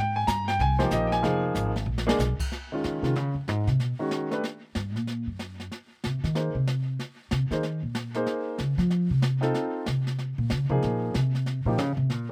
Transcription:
0.00 0.26 G#2 medium
0.00 0.16 G5 loud
0.16 0.27 G#5 loud
0.27 0.58 G2 medium
0.27 0.47 A#5 loud
0.27 kick soft
0.27 snare medium
0.27 hi-hat pedal medium
0.48 0.59 G5 loud
0.48 snare medium
0.59 0.90 C2 loud
0.59 0.80 G#5 loud
0.59 brush sweep soft
0.59 kick soft
0.59 snare soft
0.79 1.21 F3 medium
0.79 1.21 A#3 medium
0.79 1.21 D#4 medium
0.79 1.21 G4 medium
0.79 0.90 C5 medium
0.79 snare medium
0.91 1.22 A#1 loud
0.91 1.12 D#5 medium
0.91 kick soft
0.91 snare medium
0.91 hi-hat pedal medium
1.07 1.09 G5 medium
1.12 1.42 G#5 loud
1.12 snare soft
1.23 1.54 F1 medium
1.23 1.71 F3 medium
1.23 1.71 A#3 medium
1.23 1.71 D#4 medium
1.23 1.72 G#4 medium
1.23 brush sweep soft
1.23 kick soft
1.23 snare soft
1.55 1.85 G#1 medium
1.55 kick soft
1.55 snare medium
1.55 hi-hat pedal medium
1.76 snare soft
1.86 2.18 A#1 loud
1.98 snare medium
2.07 2.18 G#3 medium
2.07 2.18 A#3 medium
2.07 2.18 D4 medium
2.07 2.18 G#4 medium
2.07 snare medium
2.19 2.37 B1 loud
2.19 snare medium
2.19 hi-hat pedal medium
2.40 kick medium
2.40 crash medium
2.52 brush sweep soft
2.52 snare soft
2.72 3.01 D#3 soft
2.72 3.02 G#3 soft
2.72 3.02 C#4 soft
2.72 3.02 F4 medium
2.84 3.02 D#3 medium
2.84 snare medium
3.03 3.16 C3 medium
3.03 3.14 D#3 medium
3.03 3.14 G#3 soft
3.03 3.14 C#4 soft
3.03 3.14 F4 medium
3.03 snare soft
3.16 3.34 C#3 medium
3.16 brush sweep soft
3.16 snare soft
3.34 3.49 F2 medium
3.48 3.67 G#2 medium
3.48 snare medium
3.67 3.80 C3 medium
3.67 snare soft
3.80 3.92 B2 medium
3.80 brush sweep soft
3.80 snare soft
3.99 4.29 D#3 medium
3.99 4.29 G#3 medium
3.99 4.29 C#4 medium
3.99 4.30 F#4 medium
4.11 snare medium
4.31 4.42 A3 medium
4.31 4.42 D4 medium
4.31 4.42 G4 medium
4.31 4.43 B4 medium
4.31 snare soft
4.44 brush sweep soft
4.44 snare soft
4.75 4.95 G2 medium
4.75 snare medium
4.95 5.26 A#2 loud
4.95 snare soft
5.07 brush sweep soft
5.07 snare soft
5.27 5.68 F#2 medium
5.39 snare medium
5.60 snare soft
5.72 brush sweep soft
5.72 snare soft
6.04 6.23 C3 medium
6.04 snare medium
6.24 6.53 D#3 medium
6.24 snare soft
6.35 6.53 A#3 soft
6.35 6.53 D#4 soft
6.35 6.53 G#4 soft
6.35 6.53 C5 medium
6.35 brush sweep soft
6.35 snare soft
6.55 6.96 C3 medium
6.68 snare medium
6.99 brush sweep medium
6.99 snare soft
7.31 7.50 C3 medium
7.31 snare medium
7.51 7.80 D#3 medium
7.51 7.61 A#3 medium
7.51 7.62 D#4 medium
7.51 7.62 G#4 medium
7.51 7.62 C5 medium
7.51 snare soft
7.63 brush sweep soft
7.63 snare soft
7.83 8.24 A#2 medium
7.95 snare medium
8.14 8.56 A#3 medium
8.14 8.57 D#4 medium
8.14 8.57 G#4 medium
8.14 8.57 C5 medium
8.14 snare soft
8.26 brush sweep soft
8.26 snare soft
8.58 8.77 C#3 medium
8.58 snare medium
8.78 9.08 F3 loud
8.78 snare soft
8.90 brush sweep medium
8.90 snare soft
9.10 9.51 C3 medium
9.22 snare medium
9.41 9.83 C4 medium
9.41 9.83 D#4 medium
9.41 9.84 F4 medium
9.41 9.84 A4 medium
9.41 snare soft
9.54 brush sweep soft
9.54 snare soft
9.86 10.35 C3 medium
9.86 snare medium
10.07 snare soft
10.19 brush sweep soft
10.19 snare soft
10.38 10.50 A#2 medium
10.50 10.69 C#3 medium
10.50 snare medium
10.69 10.81 C3 medium
10.69 11.11 F3 medium
10.69 11.12 A#3 medium
10.69 11.12 D#4 medium
10.69 11.12 G#4 medium
10.82 11.14 A#2 medium
10.82 brush sweep soft
10.82 snare soft
11.14 11.63 C3 medium
11.14 snare medium
11.35 snare soft
11.46 brush sweep medium
11.46 snare soft
11.65 11.79 A#2 medium
11.65 11.77 F3 medium
11.65 11.77 A#3 medium
11.65 11.77 D#4 medium
11.65 11.78 G4 medium
11.78 11.96 C#3 medium
11.78 snare medium
11.97 12.10 C3 medium
12.10 12.32 A#2 medium
12.10 brush sweep soft
12.10 snare soft

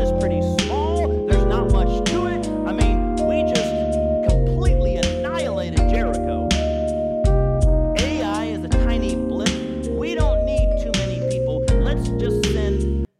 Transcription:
0.00 0.54 F2 loud
0.00 1.28 G#3 medium
0.00 1.28 D#4 medium
0.00 1.29 F4 medium
0.00 0.18 C5 medium
0.00 1.29 C5 medium
0.00 1.29 G5 medium
0.16 0.21 D5 medium
0.21 0.56 C5 medium
0.21 closed hi-hat soft
0.21 shaker soft
0.58 1.14 D#2 loud
0.58 2.03 G#4 medium
0.58 snare loud
0.58 closed hi-hat medium
0.96 shaker soft
1.17 muted upright bass stroke soft
1.30 1.88 A#1 loud
1.30 2.78 G#3 medium
1.30 2.76 A#3 medium
1.30 2.77 F4 medium
1.30 1.72 G4 loud
1.30 2.78 B4 medium
1.30 2.77 D5 medium
1.30 kick medium
1.30 closed hi-hat medium
1.70 2.06 F4 medium
1.70 kick medium
1.70 shaker medium
1.92 muted upright bass stroke soft
2.06 2.77 G#1 medium
2.06 2.46 F4 medium
2.06 snare loud
2.06 closed hi-hat medium
2.43 3.03 D#4 medium
2.43 closed hi-hat medium
2.43 shaker medium
2.79 3.51 D#2 loud
2.79 5.72 A#3 medium
2.79 5.72 D#4 medium
2.79 5.73 F4 medium
2.79 5.73 G4 medium
2.79 5.74 F5 medium
2.79 kick loud
2.79 closed hi-hat medium
3.18 3.93 D#5 loud
3.18 closed hi-hat medium
3.18 shaker soft
3.55 4.11 D2 medium
3.55 snare loud
3.55 closed hi-hat medium
3.92 4.25 D#5 medium
3.92 shaker soft
4.15 muted upright bass stroke soft
4.25 4.85 C2 medium
4.25 4.29 C5 medium
4.25 kick medium
4.29 4.64 A#4 medium
4.29 closed hi-hat medium
4.65 5.43 C5 medium
4.65 kick medium
4.65 shaker medium
4.88 muted upright bass stroke soft
5.03 5.73 E2 medium
5.03 snare loud
5.03 closed hi-hat medium
5.39 5.59 D5 medium
5.39 closed hi-hat medium
5.39 shaker medium
5.76 6.47 D#2 loud
5.76 8.68 A#3 medium
5.76 8.69 D#4 medium
5.76 8.69 F4 medium
5.76 8.70 G4 medium
5.76 6.54 D5 medium
5.76 8.70 F5 medium
5.76 kick loud
5.76 closed hi-hat medium
6.14 shaker medium
6.51 7.07 D2 medium
6.51 7.96 D#5 medium
6.51 snare loud
6.51 closed hi-hat medium
6.88 shaker soft
7.10 muted upright bass stroke soft
7.24 7.81 C2 medium
7.24 7.60 G4 loud
7.24 kick medium
7.24 closed hi-hat medium
7.61 7.97 D#4 medium
7.61 kick medium
7.61 shaker medium
7.84 muted upright bass stroke soft
7.99 8.69 E2 medium
7.99 8.69 D#4 medium
7.99 snare loud
7.99 closed hi-hat medium
8.35 closed hi-hat medium
8.35 shaker medium
8.71 9.43 D#2 medium
8.71 11.64 A#3 medium
8.71 11.65 C4 medium
8.71 11.65 D#4 medium
8.71 11.66 G4 medium
8.71 11.66 C5 medium
8.71 kick medium
8.71 closed hi-hat medium
9.09 closed hi-hat soft
9.09 shaker soft
9.46 10.03 D2 medium
9.46 snare loud
9.46 closed hi-hat medium
9.83 10.23 A#4 medium
9.83 shaker soft
10.06 muted upright bass stroke soft
10.20 10.77 D#2 medium
10.20 10.72 D#5 loud
10.20 kick medium
10.20 closed hi-hat medium
10.57 kick medium
10.57 shaker medium
10.71 11.22 D5 medium
10.81 muted upright bass stroke soft
10.94 11.65 B1 medium
10.94 snare loud
10.94 closed hi-hat medium
11.22 11.72 C5 medium
11.31 closed hi-hat soft
11.31 shaker medium
11.68 12.39 A#1 loud
11.68 13.05 G#3 medium
11.68 13.05 A#3 medium
11.68 13.05 C#4 medium
11.68 13.05 F4 medium
11.68 12.21 A#4 medium
11.68 13.05 A#4 medium
11.68 kick loud
11.68 closed hi-hat medium
12.05 closed hi-hat medium
12.05 shaker medium
12.20 12.45 G#4 medium
12.43 13.00 C#2 medium
12.43 12.70 G4 medium
12.43 snare loud
12.43 closed hi-hat medium
12.71 13.05 F4 medium
12.80 shaker soft

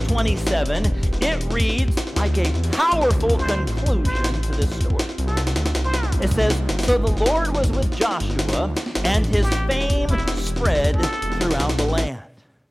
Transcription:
0.00 1.56 C4 medium
0.00 1.56 D4 medium
0.00 5.33 G4 medium
0.00 1.56 B4 medium
0.09 0.64 A1 loud
0.09 kick loud
0.09 open hi-hat medium
0.18 closed hi-hat soft
0.28 kick loud
0.28 open hi-hat medium
0.37 snare soft
0.47 snare loud
0.47 open hi-hat medium
0.66 1.58 E1 loud
0.66 open hi-hat medium
0.75 snare soft
0.84 kick loud
0.84 open hi-hat medium
1.03 kick loud
1.03 open hi-hat medium
1.13 snare soft
1.22 snare loud
1.22 open hi-hat medium
1.32 snare soft
1.41 open hi-hat medium
1.50 snare medium
1.60 5.34 C4 medium
1.60 5.34 E4 medium
1.60 9.11 F4 medium
1.60 kick loud
1.60 open hi-hat medium
1.69 snare soft
1.78 kick loud
1.78 open hi-hat medium
1.88 kick loud
1.97 snare loud
1.97 open hi-hat medium
2.07 snare soft
2.16 2.53 D2 loud
2.16 snare loud
2.16 open hi-hat medium
2.26 snare soft
2.35 open hi-hat medium
2.45 snare loud
2.45 open hi-hat medium
2.54 2.71 E2 medium
2.54 snare soft
2.64 open hi-hat medium
2.73 snare loud
2.73 open hi-hat medium
2.83 snare soft
2.92 3.03 A1 medium
2.92 open hi-hat medium
3.01 3.10 D2 medium
3.01 snare medium
3.11 3.66 D2 loud
3.11 kick loud
3.11 open hi-hat medium
3.20 closed hi-hat soft
3.30 kick loud
3.30 open hi-hat medium
3.39 3.62 C5 loud
3.39 snare soft
3.49 snare loud
3.49 open hi-hat medium
3.67 4.79 A1 loud
3.67 snare soft
3.67 open hi-hat medium
3.77 snare soft
3.86 kick loud
3.86 open hi-hat medium
4.05 4.28 C5 loud
4.05 kick loud
4.05 open hi-hat medium
4.15 snare soft
4.24 snare loud
4.24 open hi-hat medium
4.34 snare soft
4.43 open hi-hat medium
4.53 snare medium
4.62 kick loud
4.62 open hi-hat medium
4.72 snare soft
4.81 kick loud
4.81 open hi-hat medium
4.90 kick loud
4.99 snare loud
4.99 open hi-hat medium
5.09 snare soft
5.18 5.55 C2 loud
5.18 open hi-hat medium
5.28 5.41 A4 medium
5.28 snare soft
5.37 9.11 A#3 medium
5.37 12.10 D4 medium
5.37 9.11 D#4 medium
5.37 snare loud
5.37 open hi-hat medium
5.47 snare loud
5.47 open hi-hat medium
5.56 5.73 D2 medium
5.56 snare loud
5.56 open hi-hat medium
5.66 snare loud
5.66 open hi-hat medium
5.75 6.11 C2 medium
5.75 snare loud
5.75 open hi-hat medium
5.84 6.12 C5 loud
5.84 snare soft
5.94 snare loud
5.94 open hi-hat medium
6.03 snare medium
6.12 6.68 C2 loud
6.12 kick loud
6.12 open hi-hat medium
6.22 closed hi-hat soft
6.31 kick loud
6.31 open hi-hat medium
6.41 snare soft
6.50 snare loud
6.50 open hi-hat medium
6.69 7.81 G1 loud
6.69 snare loud
6.69 open hi-hat medium
6.79 snare medium
6.79 open hi-hat medium
6.83 snare medium
6.83 open hi-hat medium
6.88 kick loud
6.88 open hi-hat medium
7.07 kick medium
7.07 open hi-hat medium
7.17 snare soft
7.26 snare loud
7.26 open hi-hat medium
7.36 snare soft
7.45 open hi-hat medium
7.55 snare medium
7.64 kick loud
7.64 open hi-hat medium
7.73 snare soft
7.82 kick medium
7.82 open hi-hat medium
7.92 snare soft
8.01 snare loud
8.01 open hi-hat medium
8.11 snare soft
8.20 8.57 G1 loud
8.20 open hi-hat medium
8.30 snare soft
8.39 snare loud
8.39 open hi-hat medium
8.49 snare medium
8.49 open hi-hat medium
8.53 snare medium
8.53 open hi-hat medium
8.58 8.75 D2 medium
8.77 snare loud
8.77 open hi-hat medium
8.86 snare soft
8.95 9.07 G1 medium
8.95 snare loud
8.95 open hi-hat medium
9.05 9.14 C2 medium
9.05 snare loud
9.05 open hi-hat medium
9.14 9.70 A1 loud
9.14 12.10 B3 medium
9.14 12.10 C4 medium
9.14 11.39 G4 medium
9.14 kick loud
9.14 open hi-hat medium
9.24 closed hi-hat soft
9.33 kick loud
9.33 open hi-hat medium
9.43 9.66 G4 loud
9.43 snare soft
9.52 snare loud
9.52 open hi-hat medium
9.71 10.83 E1 loud
9.71 snare soft
9.71 open hi-hat medium
9.81 snare soft
9.90 kick loud
9.90 open hi-hat medium
10.09 10.32 E4 medium
10.09 kick loud
10.09 open hi-hat medium
10.18 snare soft
10.28 snare loud
10.28 open hi-hat medium
10.37 snare soft
10.47 open hi-hat medium
10.56 snare medium
10.65 kick loud
10.65 open hi-hat medium
10.75 snare soft
10.84 kick loud
10.84 open hi-hat medium
10.94 11.47 A4 loud
10.94 kick loud
11.03 snare loud
11.03 open hi-hat medium
11.13 snare soft
11.22 11.58 E1 loud
11.22 open hi-hat medium
11.32 snare soft
11.41 12.10 A4 medium
11.41 snare loud
11.41 open hi-hat medium
11.51 snare loud
11.51 open hi-hat medium
11.60 11.77 B1 medium
11.60 snare loud
11.60 open hi-hat medium
11.69 snare loud
11.69 open hi-hat medium
11.79 12.10 A1 loud
11.79 snare loud
11.79 open hi-hat medium
11.89 snare soft
11.98 snare loud
11.98 open hi-hat medium

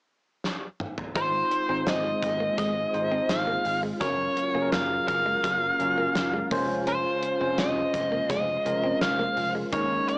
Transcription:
0.44 snare medium
0.80 mid tom medium
0.98 floor tom medium
1.15 1.41 G#1 loud
1.15 3.99 D#3 medium
1.15 1.52 G#3 medium
1.15 1.29 G#3 medium
1.15 3.99 G#3 medium
1.15 3.99 C4 medium
1.15 1.52 D#4 medium
1.15 1.52 F4 medium
1.15 9.69 F4 medium
1.15 1.52 C5 medium
1.15 1.87 C5 medium
1.15 kick loud
1.15 closed hi-hat loud
1.51 muted clean electric guitar stroke soft
1.51 closed hi-hat medium
1.69 1.82 G#1 medium
1.69 2.53 G#3 medium
1.69 1.82 C4 medium
1.69 2.54 D#4 medium
1.69 2.54 F4 medium
1.69 2.54 C5 medium
1.87 2.13 G#1 medium
1.87 2.00 C4 medium
1.87 2.58 D#5 medium
1.87 snare loud
1.87 closed hi-hat medium
2.05 muted clean electric guitar stroke soft
2.23 2.48 G#1 medium
2.23 kick medium
2.23 closed hi-hat medium
2.40 2.54 A#3 medium
2.58 2.84 G#1 loud
2.58 2.72 G#3 medium
2.58 3.32 D#5 medium
2.58 kick medium
2.58 closed hi-hat medium
2.93 3.20 G#1 medium
2.93 3.66 G#3 medium
2.93 3.66 D#4 medium
2.93 3.67 F4 medium
2.93 3.67 C5 medium
2.93 muted clean electric guitar stroke soft
2.93 closed hi-hat medium
3.12 3.25 C4 medium
3.30 3.56 G#1 medium
3.30 3.80 F5 loud
3.30 snare loud
3.30 closed hi-hat medium
3.48 3.61 A#3 medium
3.65 3.91 G#1 medium
3.65 muted clean electric guitar stroke soft
3.65 open hi-hat medium
3.83 3.97 G#3 medium
4.01 4.27 F#1 loud
4.01 10.17 C#3 medium
4.01 4.37 F#3 medium
4.01 4.14 F#3 medium
4.01 6.49 F#3 medium
4.01 6.49 A#3 medium
4.01 4.37 C#4 medium
4.01 4.38 F4 medium
4.01 4.38 A#4 medium
4.01 4.69 C#5 medium
4.01 kick loud
4.01 closed hi-hat loud
4.37 muted clean electric guitar stroke soft
4.37 closed hi-hat medium
4.54 4.68 F#1 medium
4.54 5.39 F#3 medium
4.54 4.68 A#3 medium
4.54 5.39 C#4 medium
4.54 5.40 F4 medium
4.54 4.62 G#4 medium
4.62 5.43 A#4 medium
4.72 4.98 F#1 medium
4.72 4.86 A#3 medium
4.72 5.07 F5 loud
4.72 snare loud
4.72 closed hi-hat medium
4.90 muted clean electric guitar stroke soft
5.08 5.34 F#1 medium
5.08 6.47 F5 medium
5.08 kick medium
5.08 closed hi-hat medium
5.26 5.39 G#3 medium
5.44 5.70 F#1 loud
5.44 5.57 F#3 medium
5.44 kick medium
5.44 closed hi-hat medium
5.79 6.06 F#1 medium
5.79 6.51 F#3 medium
5.79 6.50 C#4 medium
5.79 6.51 F4 medium
5.79 6.52 A#4 medium
5.79 muted clean electric guitar stroke soft
5.79 closed hi-hat medium
5.98 6.11 A#3 medium
6.15 6.41 F#1 medium
6.15 muted clean electric guitar stroke soft
6.15 snare loud
6.15 closed hi-hat medium
6.33 6.47 G#3 medium
6.51 7.03 F1 medium
6.51 9.69 G#3 medium
6.51 7.22 G#3 medium
6.51 6.64 A#3 medium
6.51 7.23 C#4 medium
6.51 7.23 F4 medium
6.51 9.69 C5 medium
6.51 7.23 C5 medium
6.51 kick loud
6.51 open hi-hat medium
6.87 7.00 C#4 medium
6.87 7.59 C5 medium
6.87 closed hi-hat loud
7.23 muted clean electric guitar stroke soft
7.23 closed hi-hat medium
7.40 7.53 F1 medium
7.40 8.25 G#3 medium
7.40 7.54 C4 medium
7.40 8.25 C#4 medium
7.40 8.25 F4 medium
7.40 8.25 C5 medium
7.58 7.84 F1 medium
7.58 7.72 C4 medium
7.58 8.29 D#5 medium
7.58 snare loud
7.58 closed hi-hat medium
7.76 muted clean electric guitar stroke soft
7.94 8.20 F1 medium
7.94 kick medium
7.94 closed hi-hat medium
8.12 8.25 A#3 medium
8.30 8.55 F1 loud
8.30 8.43 G#3 medium
8.30 8.98 D#5 loud
8.30 kick medium
8.30 closed hi-hat medium
8.65 8.91 F1 medium
8.65 9.38 G#3 medium
8.65 9.38 C#4 medium
8.65 9.38 F4 medium
8.65 9.38 A#4 medium
8.65 muted clean electric guitar stroke soft
8.65 closed hi-hat medium
8.84 8.97 C4 medium
9.01 9.27 F1 medium
9.01 9.51 F5 loud
9.01 snare loud
9.01 closed hi-hat medium
9.19 9.33 A#3 medium
9.37 9.63 F1 medium
9.37 muted clean electric guitar stroke soft
9.37 open hi-hat medium
9.55 9.68 G#3 medium
9.72 9.98 D#2 medium
9.72 10.17 D#3 medium
9.72 10.09 G#3 medium
9.72 10.17 G#3 medium
9.72 10.17 A#3 medium
9.72 10.09 C#4 medium
9.72 10.17 D#4 medium
9.72 9.86 D#4 medium
9.72 10.09 D#4 medium
9.72 10.09 A#4 medium
9.72 10.09 C#5 medium
9.72 kick loud
9.72 closed hi-hat loud
10.09 10.17 D#5 medium
10.09 muted clean electric guitar stroke soft
10.09 closed hi-hat medium

